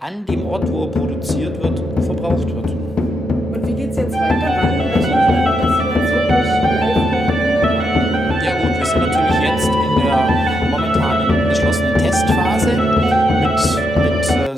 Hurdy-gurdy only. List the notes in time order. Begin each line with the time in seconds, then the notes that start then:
4.13 G5
4.30 A5
4.47 F#5
4.80 E5
5.04 F#5
5.13 G5
5.29 F#5
5.46 E5
5.80 D5
6.13 D5
6.29 F#5
6.64 G5
6.82 A5
7.13 F#5
7.29 D5
7.63 E5
7.80 F#5
8.13 G5
8.30 A5
8.47 F#5
8.81 E5
9.05 F#5
9.14 G5
9.30 A5
9.46 B5
9.80 B5
10.12 G5
10.29 A5
10.46 F#5
10.78 E5
11.02 F#5
11.11 E5
11.29 D5
12.12 G5
12.31 A5
12.45 F#5
12.61 F#5
12.78 E5
13.03 F#5
13.11 G5
13.28 F#5
13.45 E5
13.72 E5
13.77 D5
14.12 D5
14.29 F#5
14.43 F#5